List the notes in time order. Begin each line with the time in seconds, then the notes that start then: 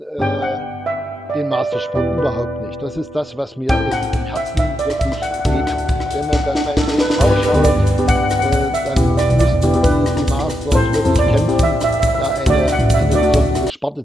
0.19 G1 B3 D4 G4 G5
0.42 F#5
0.86 E5
1.30 D5
1.51 D5
1.72 B4
1.94 E1 B3 E4 G4 D5
2.18 B4
3.69 A1 C4 E4 A4 G5, kick, closed hi-hat
3.91 F#5, cross-stick, closed hi-hat
4.03 closed hi-hat
4.13 kick, closed hi-hat
4.35 E5, closed hi-hat
4.46 closed hi-hat
4.57 E5, kick, closed hi-hat
4.79 D5, closed hi-hat
4.90 cross-stick, closed hi-hat
4.99 E5, kick, closed hi-hat
5.12 cross-stick
5.22 F#5, closed hi-hat
5.31 F#5, closed hi-hat
5.40 F#5
5.45 D2 D4 F#4 A4, kick, closed hi-hat
5.49 F#5
5.56 F#5
5.63 F#5, cross-stick, closed hi-hat
5.69 F#5
5.78 F#5, closed hi-hat
5.85 F#5, closed hi-hat
5.89 F#5, kick
5.99 F#5, cross-stick
6.06 F#5
6.11 F#5, closed hi-hat
6.21 F#5, closed hi-hat
6.28 F#5, snare
6.33 F#5, kick
6.43 F#5
6.50 F#5
6.55 F#5, snare
6.77 A4, kick, snare
6.88 snare
6.98 B4, snare
7.07 B4, snare
7.16 B4
7.21 G1 B3 D4 G4 B4, kick, crash, shaker
7.29 B4
7.37 B4
7.42 B4, cross-stick, closed hi-hat, shaker
7.52 D2 B3 D4 G4 B4, closed hi-hat
7.64 D5, kick, closed hi-hat, shaker
7.76 G1
7.86 closed hi-hat, shaker
7.98 B3 D4 G4, closed hi-hat
8.08 F#5, kick, closed hi-hat, shaker
8.16 F#5
8.23 F#5
8.30 F#5, cross-stick, closed hi-hat, shaker
8.39 F#5, closed hi-hat, shaker
8.46 F#5
8.53 F#5, kick, closed hi-hat, shaker
8.61 F#5, shaker
8.74 E5, closed hi-hat, shaker
8.86 closed hi-hat
8.96 E1 B3 E4 G4, kick, closed hi-hat, shaker
9.17 D5, cross-stick, closed hi-hat, shaker
9.30 B1, closed hi-hat
9.39 D5, kick, closed hi-hat, shaker
9.52 E1
9.62 B3 E4 G4, closed hi-hat, shaker
9.74 B3 E4 G4, closed hi-hat
9.83 B4, kick, closed hi-hat, shaker
10.06 cross-stick, closed hi-hat, shaker
10.17 cross-stick, closed hi-hat, shaker
10.27 kick, closed hi-hat, shaker
10.39 cross-stick, shaker
10.50 cross-stick, closed hi-hat, shaker
10.61 closed hi-hat
10.71 A1 C4 E4 A4, kick, closed hi-hat, shaker
10.75 C5
10.93 cross-stick, closed hi-hat, shaker
11.04 E2 C4 E4 A4, closed hi-hat
11.15 kick, closed hi-hat, shaker
11.19 D5
11.27 A1
11.37 closed hi-hat, shaker
11.48 C4 E4 G4, closed hi-hat
11.59 kick, closed hi-hat, shaker
11.63 E5
11.80 E5, cross-stick, closed hi-hat, shaker
11.92 E5, closed hi-hat, shaker
12.00 E5, kick, closed hi-hat, shaker
12.08 E5
12.14 E5, shaker
12.21 E5, closed hi-hat, shaker
12.30 E5
12.36 closed hi-hat
12.46 D2 A3 D4 F#4, kick, closed hi-hat, shaker
12.50 D5
12.58 shaker
12.68 cross-stick, closed hi-hat, shaker
12.72 F#5
12.79 A1, closed hi-hat
12.90 kick, closed hi-hat, shaker
12.94 E5
13.01 D2, shaker
13.11 A3 D4 F#4 D5, closed hi-hat, shaker
13.23 A3 D4 F#4, closed hi-hat
13.33 kick, closed hi-hat, shaker
13.45 shaker
13.55 cross-stick, closed hi-hat, shaker
13.67 cross-stick, closed hi-hat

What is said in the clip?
äh, den Mastersport überhaupt nicht. Das ist das, was mir im, im Herzen wirklich wehtut. Wenn man dann beim DSV schaut, äh, dann mussten die, die Masters wirklich kämpfen, da eine, eine gesonderte Sparte